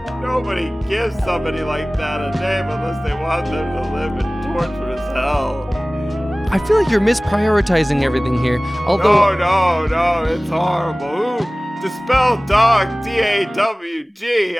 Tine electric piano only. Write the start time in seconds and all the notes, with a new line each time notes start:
0.04 A#3 E4 D#5
0.10 G4
0.17 G#4
1.15 G#3 C4
1.22 D#4 G4
3.41 G#3
3.45 C4
3.49 D#4 F4
5.68 B3
5.72 D#4
5.76 E3 G#4
7.94 B3
7.98 C#4 D#4
8.06 B4
10.21 A#3 C#4
10.29 F#3 D#4
12.47 A#3 C4
12.59 G4